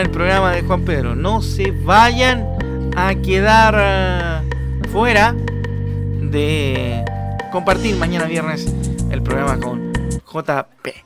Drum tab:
CC |----------------|----------------|----------------|x---------------|
SH |----------------|----------------|----------------|x-xxx-xxx-xxx-xx|
SD |r-rr------r-r-r-|r-rr------r-r-r-|r-rr------r-r-r-|r-rr------r-r-r-|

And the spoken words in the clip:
el programa de Juan Pedro. No se vayan a quedar eh, fuera de compartir mañana viernes el programa con JP.